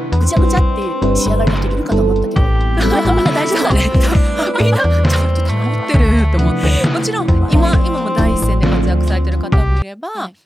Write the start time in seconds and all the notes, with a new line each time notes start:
Already playing: C3 G3 D4 E4 B4
0.12 E2 C4, closed hi-hat
0.35 G3 C4 D4 E4 B4, kick, closed hi-hat
0.57 kick, closed hi-hat
0.81 closed hi-hat
1.01 G1 G3 C4 D4 E4 B4, closed hi-hat
1.26 G1, closed hi-hat
1.47 snare, closed hi-hat
1.71 closed hi-hat
1.91 G1 G3 B3 C4 E4 A4, closed hi-hat
2.16 closed hi-hat
2.36 A1 G4, kick, closed hi-hat
2.61 closed hi-hat
2.79 G3 B3 C4 E4 A4, closed hi-hat
3.05 A1, closed hi-hat
3.26 snare, closed hi-hat
3.50 closed hi-hat
3.70 C2 C4, kick, closed hi-hat
3.93 G3 A3 C4 E4 B4, kick, closed hi-hat
4.09 E4
4.15 D4, kick, closed hi-hat
4.40 closed hi-hat
4.54 E4
4.59 A2 D4, closed hi-hat
4.84 E2, closed hi-hat
5.04 C4, snare, closed hi-hat
5.29 closed hi-hat
5.49 A2 A3, closed hi-hat
5.74 closed hi-hat
5.94 D2, kick, closed hi-hat
6.19 closed hi-hat
6.37 C3 F3 A3 B3 D4 E4, closed hi-hat
6.63 D2, closed hi-hat
6.84 snare, closed hi-hat
7.08 closed hi-hat
7.28 F2 C4, kick, closed hi-hat
7.52 F3 A3 C4 D4 E4, kick, closed hi-hat
7.73 kick, closed hi-hat
7.98 closed hi-hat
8.17 D1 F3 A3 C4 D4 E4, kick, closed hi-hat
8.42 A1, closed hi-hat
8.62 F3 A3 C4 D4 F4, snare, closed hi-hat
8.87 D2, closed hi-hat
9.08 closed hi-hat
9.32 closed hi-hat
9.52 C2 G4, kick, closed hi-hat
9.77 closed hi-hat